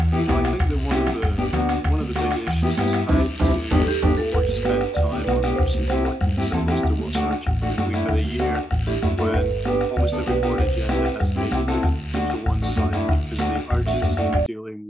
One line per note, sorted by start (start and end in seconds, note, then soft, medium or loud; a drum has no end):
0.00 0.22 E2 loud
0.12 0.18 B3 medium
0.12 0.18 E4 medium
0.12 0.18 G4 medium
0.27 0.54 B1 medium
0.27 0.50 B3 medium
0.27 0.50 E4 medium
0.27 0.50 G4 medium
0.27 bombo low medium
0.27 bombo rim medium
0.27 high conga medium
0.27 high timbale medium
0.27 low timbale medium
0.27 short guiro medium
0.44 bombo rim medium
0.44 high timbale medium
0.44 short guiro medium
0.59 1.10 C2 medium
0.59 bombo low medium
0.59 bombo rim medium
0.59 high conga soft
0.59 high timbale medium
0.59 long guiro medium
0.91 1.07 C4 medium
0.91 1.08 E4 medium
0.91 1.08 G4 medium
0.91 bombo rim medium
0.91 high conga medium
0.91 high timbale medium
0.91 short guiro medium
1.07 bombo rim medium
1.07 low conga medium
1.07 high timbale medium
1.07 short guiro medium
1.22 1.47 G1 medium
1.22 bombo low medium
1.22 bombo rim medium
1.22 high conga soft
1.22 high timbale medium
1.22 long guiro medium
1.38 1.43 B3 medium
1.38 1.43 D4 medium
1.38 1.44 G4 medium
1.38 high conga medium
1.52 1.78 D2 medium
1.52 1.75 B3 medium
1.52 1.75 D4 medium
1.52 1.75 F#4 medium
1.52 bombo rim medium
1.52 high conga medium
1.52 low conga medium
1.52 high timbale medium
1.52 short guiro medium
1.69 bombo rim medium
1.69 high timbale medium
1.69 short guiro medium
1.84 2.34 D2 loud
1.84 bombo low medium
1.84 bombo rim medium
1.84 high conga soft
1.84 high timbale medium
1.84 long guiro medium
2.01 high conga medium
2.15 2.32 A3 medium
2.15 2.32 D4 medium
2.15 2.32 F#4 medium
2.15 bombo rim medium
2.15 high conga medium
2.15 high timbale medium
2.15 short guiro medium
2.31 bombo rim medium
2.31 high timbale medium
2.31 short guiro medium
2.46 2.72 E2 loud
2.46 bombo low medium
2.46 bombo rim medium
2.46 high conga soft
2.46 high timbale medium
2.46 long guiro medium
2.62 2.68 B3 medium
2.62 2.68 E4 medium
2.62 2.68 G4 medium
2.62 high conga medium
2.77 3.03 G2 medium
2.77 3.00 B3 medium
2.77 3.00 E4 medium
2.77 3.00 G4 medium
2.77 bombo rim medium
2.77 high conga medium
2.77 high timbale medium
2.77 low timbale medium
2.77 short guiro medium
2.93 bombo rim medium
2.93 high timbale medium
2.93 short guiro medium
3.08 3.21 C2 loud
3.08 3.19 G3 medium
3.08 3.19 C4 loud
3.08 3.19 E4 medium
3.08 bombo low medium
3.08 low conga loud
3.08 high timbale loud
3.08 long guiro medium
3.40 3.52 C2 medium
3.40 3.51 G3 medium
3.40 3.51 C4 medium
3.40 3.51 E4 loud
3.40 bombo low medium
3.40 low conga medium
3.40 high timbale medium
3.40 long guiro loud
3.71 3.83 G1 medium
3.71 3.82 B3 loud
3.71 3.82 D4 medium
3.71 3.81 G4 loud
3.71 bombo low loud
3.71 low conga loud
3.71 high timbale loud
3.71 long guiro loud
3.80 3.87 A4 medium
3.88 4.17 G4 medium
4.02 4.14 G1 medium
4.02 4.13 B3 medium
4.02 4.13 D4 medium
4.02 4.13 G4 medium
4.02 bombo low medium
4.02 low conga medium
4.02 high timbale medium
4.02 long guiro medium
4.18 4.25 A4 medium
4.32 4.84 G1 medium
4.32 4.62 B4 medium
4.32 bombo low medium
4.32 bombo rim medium
4.32 high conga soft
4.32 long guiro medium
4.49 high conga medium
4.63 4.82 B3 medium
4.63 4.82 D4 medium
4.63 4.82 G4 medium
4.63 4.93 B4 medium
4.63 bombo rim medium
4.63 high conga medium
4.63 short guiro medium
4.80 bombo rim medium
4.80 short guiro medium
4.94 5.21 D2 medium
4.94 5.24 D5 medium
4.94 bombo low medium
4.94 bombo rim medium
4.94 high conga soft
4.94 long guiro medium
5.11 5.17 B3 medium
5.11 5.17 D4 medium
5.11 5.17 G4 medium
5.24 5.52 B1 medium
5.24 5.33 B3 medium
5.24 5.33 D4 medium
5.24 5.55 B4 medium
5.24 high conga medium
5.24 short guiro medium
5.28 5.33 F#4 medium
5.28 bombo rim medium
5.43 5.59 B3 medium
5.43 5.59 D4 medium
5.43 5.59 G4 medium
5.43 bombo rim medium
5.43 short guiro medium
5.56 6.08 C2 loud
5.56 5.86 C5 medium
5.56 bombo low medium
5.56 bombo rim medium
5.56 high conga soft
5.56 long guiro medium
5.74 high conga medium
5.88 6.06 C4 medium
5.88 6.06 E4 medium
5.88 6.07 G4 medium
5.88 6.47 C5 medium
5.88 bombo rim medium
5.88 high conga medium
5.88 short guiro medium
6.05 bombo rim medium
6.05 short guiro medium
6.21 6.46 G2 medium
6.21 bombo low medium
6.21 bombo rim medium
6.21 high conga soft
6.21 long guiro medium
6.37 6.42 C4 medium
6.37 6.43 E4 medium
6.37 6.43 G4 medium
6.37 high conga medium
6.52 6.77 E2 medium
6.52 6.58 C4 medium
6.52 6.59 E4 medium
6.52 6.59 A4 medium
6.52 bombo low medium
6.52 bombo rim medium
6.52 high conga medium
6.52 short guiro medium
6.68 6.84 C4 medium
6.68 6.84 E4 medium
6.68 6.84 G4 medium
6.68 bombo rim medium
6.68 short guiro medium
6.83 7.34 D2 loud
6.83 bombo low medium
6.83 bombo rim medium
6.83 high conga soft
6.83 long guiro medium
6.99 high conga medium
7.15 7.31 A3 medium
7.15 7.32 D4 medium
7.15 7.32 F#4 medium
7.15 bombo rim medium
7.15 high conga medium
7.15 short guiro medium
7.31 bombo rim medium
7.31 short guiro medium
7.46 7.71 A1 medium
7.46 bombo low medium
7.46 bombo rim medium
7.46 high conga soft
7.46 long guiro medium
7.62 7.67 A3 medium
7.62 7.67 D4 medium
7.62 7.68 F#4 medium
7.78 8.02 F#2 medium
7.78 7.83 A3 medium
7.78 7.83 D4 medium
7.78 7.83 F#4 medium
7.78 bombo rim medium
7.78 high conga medium
7.78 short guiro medium
7.93 8.09 A3 medium
7.93 8.09 D4 medium
7.93 8.10 E4 medium
7.93 bombo rim medium
7.93 short guiro medium
8.08 8.58 D2 loud
8.08 bombo low medium
8.08 bombo rim medium
8.08 high conga soft
8.08 long guiro medium
8.24 high conga medium
8.39 8.56 A3 medium
8.39 8.56 D4 medium
8.39 8.57 F#4 medium
8.39 bombo rim medium
8.39 high conga medium
8.39 short guiro medium
8.55 bombo rim medium
8.55 short guiro medium
8.71 8.96 A1 medium
8.71 bombo low medium
8.71 bombo rim medium
8.71 high conga soft
8.71 long guiro medium
8.87 8.92 A3 medium
8.87 8.92 D4 medium
8.87 8.92 E4 medium
8.87 9.16 G4 medium
9.02 9.27 F#2 medium
9.02 9.08 A3 medium
9.02 9.08 D4 medium
9.02 9.08 E4 medium
9.02 bombo low medium
9.02 bombo rim medium
9.02 high conga medium
9.02 short guiro medium
9.18 9.34 A3 medium
9.18 9.34 D4 medium
9.18 9.34 E4 medium
9.18 9.26 A4 medium
9.18 bombo rim medium
9.18 short guiro medium
9.34 9.84 G1 loud
9.34 9.63 B4 medium
9.34 bombo low medium
9.34 bombo rim medium
9.34 high conga soft
9.34 long guiro medium
9.65 9.82 B3 medium
9.65 9.82 D4 medium
9.65 9.82 G4 medium
9.65 9.96 B4 medium
9.65 bombo rim medium
9.65 high conga medium
9.65 short guiro medium
9.81 bombo rim medium
9.81 short guiro medium
9.96 10.21 D2 medium
9.96 10.27 D5 medium
9.96 bombo low medium
9.96 bombo rim medium
9.96 high conga soft
9.96 long guiro medium
10.12 10.17 B3 medium
10.12 10.17 D4 medium
10.12 10.18 A4 medium
10.26 10.52 B1 medium
10.26 10.32 B3 medium
10.26 10.32 D4 medium
10.26 10.33 G4 medium
10.26 10.57 B4 medium
10.26 bombo rim medium
10.26 high conga medium
10.26 short guiro medium
10.43 10.58 B3 medium
10.43 10.59 D4 medium
10.43 10.59 G4 medium
10.43 bombo rim medium
10.43 short guiro medium
10.58 11.08 C2 loud
10.58 10.89 C5 medium
10.58 bombo low medium
10.58 bombo rim medium
10.58 high conga soft
10.58 long guiro medium
10.88 11.05 C4 medium
10.88 11.06 E4 medium
10.88 11.06 G4 medium
10.88 11.49 B4 medium
10.88 bombo rim medium
10.88 high conga medium
10.88 short guiro medium
11.05 bombo rim medium
11.05 short guiro medium
11.20 11.46 G2 medium
11.20 bombo low medium
11.20 bombo rim medium
11.20 high conga soft
11.20 long guiro medium
11.36 11.42 C4 medium
11.36 11.42 E4 medium
11.36 11.42 G4 medium
11.36 high conga medium
11.51 11.77 C2 medium
11.51 11.58 C4 medium
11.51 11.58 E4 medium
11.51 11.58 G4 medium
11.51 bombo rim medium
11.51 high conga medium
11.51 short guiro medium
11.68 11.83 C4 medium
11.68 11.83 E4 medium
11.68 11.84 A4 medium
11.68 bombo rim medium
11.68 short guiro medium
11.83 12.33 D2 loud
11.83 bombo low medium
11.83 bombo rim medium
11.83 high conga soft
11.83 long guiro medium
12.14 12.31 A3 medium
12.14 12.31 D4 medium
12.14 12.31 F#4 medium
12.14 bombo rim medium
12.14 high conga medium
12.14 short guiro medium
12.30 bombo rim medium
12.30 short guiro medium
12.45 12.71 A1 medium
12.45 bombo low medium
12.45 bombo rim medium
12.45 high conga soft
12.45 long guiro medium
12.62 12.67 A3 medium
12.62 12.67 D4 medium
12.62 12.67 F#4 medium
12.76 13.02 F#2 medium
12.76 12.82 A3 medium
12.76 12.83 D4 medium
12.76 12.83 F#4 medium
12.76 bombo low medium
12.76 bombo rim medium
12.76 high conga medium
12.76 short guiro medium
12.93 13.09 A3 medium
12.93 13.09 D4 medium
12.93 13.09 E4 medium
12.93 bombo rim medium
12.93 short guiro medium
13.08 13.58 D2 loud
13.08 bombo low medium
13.08 bombo rim medium
13.08 high conga soft
13.08 long guiro medium
13.39 13.56 A3 medium
13.39 13.56 D4 medium
13.39 13.56 F#4 medium
13.39 bombo rim medium
13.39 high conga loud
13.39 short guiro medium
13.56 bombo rim medium
13.56 short guiro medium
13.70 13.96 A1 medium
13.70 bombo low medium
13.70 bombo rim medium
13.70 high conga soft
13.70 long guiro medium
13.86 13.92 A3 medium
13.86 13.92 D4 medium
13.86 13.92 F#4 medium
13.86 14.15 E5 loud
14.01 14.27 F#2 medium
14.01 14.07 A3 medium
14.01 14.07 D4 medium
14.01 14.07 F#4 medium
14.01 bombo low medium
14.01 bombo rim medium
14.01 high conga medium
14.01 short guiro medium
14.17 14.33 A3 medium
14.17 14.34 D4 medium
14.17 14.34 F#4 medium
14.17 14.25 D5 medium
14.17 bombo rim medium
14.17 short guiro medium
14.33 14.46 G1 loud
14.33 14.46 D5 loud
14.33 bombo low medium
14.33 bombo rim medium
14.33 high conga soft
14.33 high timbale medium
14.33 long guiro medium